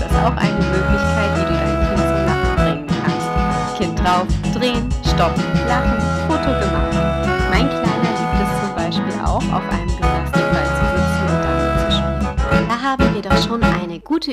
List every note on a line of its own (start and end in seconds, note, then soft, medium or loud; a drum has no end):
0.09 0.35 C#2 loud
0.09 0.27 E3 medium
0.09 0.35 E3 medium
0.09 0.34 G#3 medium
0.09 0.35 B3 medium
0.09 0.26 B3 medium
0.09 0.35 D#4 medium
0.09 0.36 E4 medium
0.09 0.25 G#4 medium
0.09 muted clean electric guitar stroke medium
0.09 kick medium
0.09 closed hi-hat medium
0.09 high conga soft
0.13 0.27 B2 medium
0.13 0.29 E3 medium
0.13 0.27 B3 medium
0.27 muted clean electric guitar stroke soft
0.27 claves medium
0.40 0.66 C#3 medium
0.40 1.37 C#3 medium
0.40 0.57 E3 medium
0.40 0.57 B3 medium
0.40 1.37 C#4 loud
0.40 0.57 D#4 medium
0.40 0.56 G#4 medium
0.40 snare medium
0.40 closed hi-hat medium
0.40 high conga medium
0.47 1.37 G#3 medium
0.57 0.93 C#2 medium
0.57 muted clean electric guitar stroke soft
0.57 snare medium
0.57 low conga medium
0.71 0.97 E3 medium
0.71 0.97 G#3 medium
0.71 0.97 B3 medium
0.71 0.97 D#4 medium
0.71 0.98 E4 medium
0.71 closed hi-hat medium
0.71 high conga soft
0.88 kick medium
0.88 high conga medium
0.88 claves medium
1.03 1.41 E2 medium
1.03 open hi-hat medium
1.03 low conga medium
1.19 muted clean electric guitar stroke soft
1.19 snare soft
1.19 closed hi-hat medium
1.33 1.59 E3 medium
1.33 1.96 E3 medium
1.33 1.53 G#3 medium
1.33 1.53 B3 medium
1.33 1.97 B3 medium
1.33 1.53 D#4 medium
1.33 1.53 E4 medium
1.33 1.97 E4 loud
1.33 muted clean electric guitar stroke soft
1.33 closed hi-hat medium
1.33 high conga soft
1.33 claves medium
1.49 1.86 C#2 medium
1.49 1.63 E3 medium
1.49 1.64 B3 medium
1.49 1.64 D#4 medium
1.49 1.64 G#4 medium
1.49 snare soft
1.65 1.89 G#3 medium
1.65 muted clean electric guitar stroke soft
1.65 snare soft
1.65 closed hi-hat soft
1.80 2.05 G#3 medium
1.80 2.05 B3 medium
1.80 2.05 D#4 medium
1.80 2.06 E4 medium
1.80 kick medium
1.80 snare soft
1.95 2.33 C#2 loud
1.95 2.12 E3 medium
1.95 2.20 E3 medium
1.95 2.28 E3 medium
1.95 2.11 B3 medium
1.95 2.31 B3 medium
1.95 2.11 D#4 medium
1.95 2.29 E4 loud
1.95 2.10 G#4 medium
1.95 closed hi-hat medium
1.95 high conga medium
1.95 claves medium
2.12 muted clean electric guitar stroke soft
2.12 snare soft
2.26 2.51 C#3 medium
2.26 2.57 F#3 medium
2.26 2.58 C#4 medium
2.26 2.56 F#4 medium
2.26 muted clean electric guitar stroke soft
2.26 closed hi-hat medium
2.26 high conga medium
2.26 low conga medium
2.26 claves medium
2.42 2.55 B1 medium
2.42 2.57 G#3 medium
2.42 2.57 B3 medium
2.42 2.56 B3 soft
2.42 2.58 D#4 medium
2.42 2.57 D#4 soft
2.42 2.58 E4 medium
2.42 2.57 G#4 medium
2.42 kick medium
2.42 closed hi-hat medium
2.57 2.71 A1 loud
2.57 2.74 D#3 medium
2.57 2.82 E3 medium
2.57 2.72 E3 medium
2.57 2.73 B3 medium
2.57 2.74 C#4 medium
2.57 2.71 E4 loud
2.57 2.72 G#4 medium
2.57 kick medium
2.57 closed hi-hat medium
2.57 high conga soft
2.74 muted clean electric guitar stroke soft
2.74 muted fingered electric bass stroke soft
2.74 claves medium
2.87 3.14 A2 medium
2.87 4.09 B2 medium
2.87 3.13 C#3 medium
2.87 3.05 D#3 medium
2.87 3.13 G#3 medium
2.87 4.10 G#3 medium
2.87 3.13 B3 medium
2.87 3.05 B3 medium
2.87 4.09 B3 medium
2.87 3.13 C#4 medium
2.87 3.04 C#4 medium
2.87 3.14 D#4 medium
2.87 3.04 G#4 medium
2.87 snare medium
2.87 closed hi-hat soft
2.87 high conga medium
3.05 muted clean electric guitar stroke soft
3.05 snare medium
3.05 low conga medium
3.19 3.44 E3 medium
3.19 closed hi-hat medium
3.19 high conga soft
3.36 3.61 A1 medium
3.36 muted clean electric guitar stroke soft
3.36 kick medium
3.36 snare soft
3.36 high conga medium
3.36 claves medium
3.48 3.75 C#3 medium
3.48 3.69 G#3 medium
3.48 3.69 B3 medium
3.48 3.69 C#4 medium
3.48 3.70 D#4 medium
3.48 open hi-hat medium
3.48 low conga medium
3.67 muted clean electric guitar stroke soft
3.67 closed hi-hat medium
3.81 4.31 A2 medium
3.81 4.06 E3 medium
3.81 muted clean electric guitar stroke soft
3.81 closed hi-hat medium
3.81 high conga soft
3.81 claves medium
3.96 4.11 D#3 medium
3.96 4.21 G#3 medium
3.96 4.21 B3 medium
3.96 4.11 B3 medium
3.96 4.21 C#4 medium
3.96 4.11 C#4 medium
3.96 4.22 D#4 loud
3.96 4.12 G#4 medium
3.96 kick medium
3.96 high conga medium
4.12 4.37 G#3 medium
4.12 muted clean electric guitar stroke soft
4.12 snare soft
4.12 closed hi-hat medium
4.29 4.54 G#1 medium
4.29 kick medium
4.29 snare soft
4.29 closed hi-hat medium
4.43 4.60 D#3 medium
4.43 4.68 E3 medium
4.43 4.59 B3 medium
4.43 4.59 C#4 medium
4.43 4.59 G#4 medium
4.43 closed hi-hat medium
4.43 high conga medium
4.43 claves medium
4.59 4.77 G#3 medium
4.59 4.78 B3 medium
4.59 4.78 C#4 medium
4.59 4.78 D#4 medium
4.59 muted clean electric guitar stroke soft
4.74 4.87 G#1 medium
4.74 4.99 C#3 medium
4.74 muted clean electric guitar stroke soft
4.74 closed hi-hat soft
4.74 high conga loud
4.74 low conga medium
4.74 claves medium
4.90 5.04 B3 soft
4.90 5.06 C#4 soft
4.90 5.05 G#4 soft
4.90 kick medium
4.90 closed hi-hat medium
5.05 5.30 C#2 medium
5.05 5.35 B2 medium
5.05 5.30 E3 medium
5.05 5.22 E3 medium
5.05 5.35 E3 medium
5.05 5.30 G#3 medium
5.05 5.21 B3 medium
5.05 5.31 B3 medium
5.05 5.35 B3 medium
5.05 5.21 D#4 medium
5.05 5.31 D#4 medium
5.05 5.32 E4 medium
5.05 5.23 G#4 medium
5.05 kick medium
5.05 snare soft
5.05 closed hi-hat medium
5.05 high conga soft
5.23 muted clean electric guitar stroke soft
5.23 snare soft
5.23 claves medium
5.36 6.27 C#3 medium
5.36 5.54 E3 medium
5.36 6.26 G#3 medium
5.36 5.53 B3 medium
5.36 6.26 C#4 medium
5.36 5.52 D#4 medium
5.36 5.52 G#4 medium
5.36 snare medium
5.36 closed hi-hat medium
5.36 high conga medium
5.53 5.89 C#2 medium
5.53 muted clean electric guitar stroke soft
5.53 snare medium
5.53 low conga medium
5.67 5.93 E3 medium
5.67 5.92 G#3 medium
5.67 5.92 B3 medium
5.67 5.93 D#4 medium
5.67 5.93 E4 medium
5.67 closed hi-hat medium
5.67 high conga soft
5.84 muted clean electric guitar stroke soft
5.84 kick medium
5.84 snare soft
5.84 high conga medium
5.84 claves medium
5.98 6.36 E2 medium
5.98 6.23 C#3 medium
5.98 open hi-hat medium
5.98 low conga medium
6.16 muted clean electric guitar stroke soft
6.16 snare soft
6.16 closed hi-hat soft
6.28 6.55 E3 medium
6.28 6.48 G#3 medium
6.28 6.49 B3 medium
6.28 6.89 B3 medium
6.28 6.49 D#4 medium
6.28 6.50 E4 medium
6.28 muted clean electric guitar stroke soft
6.28 closed hi-hat medium
6.28 claves medium
6.33 6.90 E3 medium
6.33 6.89 E4 medium
6.46 6.82 C#2 medium
6.46 6.60 E3 medium
6.46 6.60 B3 medium
6.46 6.60 D#4 medium
6.46 6.60 G#4 medium
6.61 6.85 G#3 medium
6.61 muted clean electric guitar stroke soft
6.61 snare soft
6.61 closed hi-hat soft
6.75 7.00 G#3 medium
6.75 7.01 B3 medium
6.75 7.01 D#4 medium
6.75 7.01 E4 medium
6.75 kick medium
6.91 7.29 C#2 medium
6.91 7.09 E3 medium
6.91 7.17 E3 medium
6.91 7.22 E3 medium
6.91 7.08 B3 medium
6.91 7.08 D#4 medium
6.91 7.22 E4 medium
6.91 7.07 G#4 medium
6.91 closed hi-hat medium
6.91 high conga medium
6.91 claves medium
6.95 7.23 B3 medium
7.09 muted clean electric guitar stroke soft
7.23 7.48 C#3 medium
7.23 7.56 F#3 medium
7.23 7.58 C#4 medium
7.23 7.58 F#4 loud
7.23 muted clean electric guitar stroke soft
7.23 closed hi-hat soft
7.23 high conga loud
7.23 low conga medium
7.23 claves medium
7.39 7.51 B1 medium
7.39 7.54 G#3 medium
7.39 7.54 B3 medium
7.39 7.53 B3 soft
7.39 7.54 D#4 soft
7.39 7.55 D#4 medium
7.39 7.55 E4 medium
7.39 7.53 G#4 soft
7.39 kick medium
7.39 closed hi-hat medium
7.54 7.67 A1 loud
7.54 7.71 D#3 medium
7.54 7.79 E3 medium
7.54 7.85 E3 medium
7.54 7.70 B3 medium
7.54 7.87 B3 medium
7.54 7.70 C#4 medium
7.54 7.86 E4 loud
7.54 7.70 G#4 medium
7.54 kick medium
7.54 closed hi-hat medium
7.70 muted fingered electric bass stroke soft
7.70 muted clean electric guitar stroke soft
7.70 claves medium
7.83 8.09 A2 medium
7.83 9.06 B2 medium
7.83 8.10 C#3 medium
7.83 8.02 D#3 medium
7.83 8.10 G#3 medium
7.83 8.01 B3 medium
7.83 8.11 B3 medium
7.83 9.07 B3 medium
7.83 8.01 C#4 medium
7.83 8.11 C#4 medium
7.83 8.11 D#4 medium
7.83 8.00 G#4 medium
7.83 snare medium
7.83 closed hi-hat medium
7.83 high conga loud
7.88 9.07 G#3 medium
8.01 muted clean electric guitar stroke soft
8.01 snare medium
8.16 8.41 E3 medium
8.16 closed hi-hat medium
8.16 high conga soft
8.32 8.58 A1 medium
8.32 muted clean electric guitar stroke soft
8.32 kick medium
8.32 snare soft
8.32 high conga medium
8.32 claves medium
8.47 8.72 C#3 medium
8.47 8.67 G#3 medium
8.47 8.67 B3 medium
8.47 8.67 C#4 medium
8.47 8.68 F#4 medium
8.47 open hi-hat medium
8.47 low conga medium
8.64 muted clean electric guitar stroke soft
8.64 closed hi-hat medium
8.78 9.27 A2 medium
8.78 9.03 E3 medium
8.78 muted clean electric guitar stroke soft
8.78 closed hi-hat medium
8.78 high conga soft
8.78 claves medium
8.94 9.08 D#3 medium
8.94 9.19 G#3 medium
8.94 9.08 B3 medium
8.94 9.19 B3 medium
8.94 9.08 C#4 medium
8.94 9.20 C#4 medium
8.94 9.20 D#4 medium
8.94 9.08 G#4 medium
8.94 high conga medium
9.09 9.34 G#3 medium
9.09 muted clean electric guitar stroke soft
9.09 closed hi-hat medium
9.26 9.51 G#1 medium
9.26 kick medium
9.26 closed hi-hat medium
9.40 9.57 D#3 medium
9.40 9.65 E3 medium
9.40 9.56 B3 medium
9.40 9.56 C#4 medium
9.40 9.56 G#4 medium
9.40 9.99 B5 medium
9.40 closed hi-hat medium
9.40 high conga medium
9.40 claves medium
9.56 9.74 G#3 medium
9.56 9.75 B3 medium
9.56 9.75 C#4 medium
9.56 9.75 E4 loud
9.56 muted clean electric guitar stroke soft
9.71 9.85 G#1 medium
9.71 9.96 D#3 medium
9.71 closed hi-hat soft
9.71 high conga loud
9.71 low conga medium
9.71 claves medium
9.88 10.01 B3 soft
9.88 10.02 C#4 medium
9.88 10.02 G#4 soft
9.88 kick medium
9.88 closed hi-hat medium
10.02 10.28 C#2 medium
10.02 10.16 B2 medium
10.02 10.19 E3 medium
10.02 10.27 E3 medium
10.02 10.19 E3 medium
10.02 10.27 G#3 medium
10.02 10.19 B3 medium
10.02 10.17 B3 loud
10.02 10.28 B3 medium
10.02 10.18 D#4 medium
10.02 10.28 D#4 medium
10.02 10.29 E4 medium
10.02 10.18 G#4 medium
10.02 kick medium
10.02 closed hi-hat medium
10.02 high conga soft
10.19 muted clean electric guitar stroke soft
10.19 claves medium
10.33 11.30 C#3 medium
10.33 10.59 C#3 medium
10.33 10.51 E3 medium
10.33 11.32 G#3 medium
10.33 10.50 B3 medium
10.33 11.30 C#4 loud
10.33 10.50 D#4 medium
10.33 10.49 G#4 medium
10.33 snare medium
10.33 closed hi-hat medium
10.33 high conga medium
10.50 10.87 C#2 medium
10.50 muted clean electric guitar stroke soft
10.50 snare medium
10.64 10.90 E3 medium
10.64 10.90 G#3 medium
10.64 10.90 B3 medium
10.64 10.90 D#4 medium
10.64 10.91 E4 medium
10.64 closed hi-hat medium
10.64 high conga soft
10.82 muted clean electric guitar stroke soft
10.82 kick medium
10.82 snare soft
10.82 high conga medium
10.82 claves medium
10.95 11.34 E2 medium
10.95 11.21 C#3 medium
10.95 open hi-hat medium
10.95 high conga medium
10.95 low conga medium
11.13 muted clean electric guitar stroke soft
11.13 snare soft
11.13 closed hi-hat soft
11.26 11.52 E3 medium
11.26 12.21 E3 medium
11.26 11.46 G#3 medium
11.26 11.46 B3 medium
11.26 11.47 D#4 medium
11.26 11.47 E4 medium
11.26 12.21 E4 loud
11.26 muted clean electric guitar stroke soft
11.26 closed hi-hat medium
11.26 claves medium
11.30 12.22 B3 loud
11.44 11.80 C#2 medium
11.44 11.58 E3 medium
11.44 11.58 B3 medium
11.44 11.58 D#4 medium
11.44 11.58 G#4 medium
11.59 11.83 G#3 medium
11.59 muted clean electric guitar stroke soft
11.59 closed hi-hat soft
11.75 11.99 G#3 medium
11.75 11.99 B3 medium
11.75 12.00 D#4 medium
11.75 12.00 E4 medium
11.75 kick medium
11.75 snare soft
11.88 12.27 C#2 medium
11.88 12.14 E3 medium
11.88 12.06 E3 medium
11.88 12.07 B3 medium
11.88 12.07 D#4 medium
11.88 12.06 G#4 medium
11.88 closed hi-hat medium
11.88 high conga medium
11.88 claves medium
12.07 muted clean electric guitar stroke soft
12.21 12.30 B2 medium
12.21 12.45 C#3 medium
12.21 12.30 B3 medium
12.21 muted clean electric guitar stroke soft
12.21 closed hi-hat soft
12.21 high conga loud
12.21 low conga medium
12.21 claves medium
12.25 12.31 F#3 medium
12.37 12.49 B1 medium
12.37 12.52 G#3 medium
12.37 12.52 B3 medium
12.37 12.50 C#4 medium
12.37 12.52 D#4 medium
12.37 12.53 D#4 medium
12.37 12.51 E4 medium
12.37 12.53 G#4 medium
12.37 kick medium
12.37 closed hi-hat medium
12.42 12.53 C#3 medium
12.42 12.53 A3 medium
12.51 12.64 A1 medium
12.51 12.61 C#3 loud
12.51 12.63 E3 medium
12.51 12.63 G#3 medium
12.51 12.63 A3 medium
12.51 12.63 A3 loud
12.51 12.61 A3 loud
12.51 12.59 C#4 loud
12.51 12.63 C#4 medium
12.51 12.63 E4 medium
12.51 kick medium
12.51 snare medium
12.51 high conga medium
12.51 claves loud
12.99 13.10 A1 medium
12.99 13.07 C#3 loud
12.99 13.09 E3 medium
12.99 13.09 G#3 medium
12.99 13.09 A3 loud
12.99 13.10 A3 medium
12.99 13.08 A3 loud
12.99 13.06 C#4 medium
12.99 13.09 C#4 medium
12.99 13.10 C#4 loud
12.99 13.09 E4 medium
12.99 kick medium
12.99 snare medium
12.99 high conga loud
12.99 claves medium
13.30 13.42 A1 medium
13.30 13.38 C#3 medium
13.30 13.40 E3 medium
13.30 13.40 G#3 medium
13.30 13.40 A3 loud
13.30 13.40 A3 medium
13.30 13.40 A3 loud
13.30 13.37 C#4 loud
13.30 13.41 C#4 medium
13.30 13.40 E4 medium
13.30 13.41 E4 medium
13.30 kick medium
13.30 snare medium
13.30 high conga loud
13.30 claves loud
13.61 13.73 A1 loud
13.61 13.68 C#3 loud
13.61 13.72 E3 medium
13.61 13.71 G#3 loud
13.61 13.71 A3 medium
13.61 13.71 C#4 medium
13.61 13.70 C#4 loud
13.61 13.71 E4 medium
13.61 13.72 E4 loud
13.61 kick medium
13.61 snare medium
13.61 high conga loud
13.61 claves loud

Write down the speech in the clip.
das auch eine Möglichkeit, wie du dein Kind zum Lachen bringen kannst. Kind drauf, drehen, stoppen, lachen, Foto gemacht. Mein Kleiner liebt es zum Beispiel auch, auf einem Gymnastikball zu sitzen und damit zu spielen. Da haben wir doch schon eine gute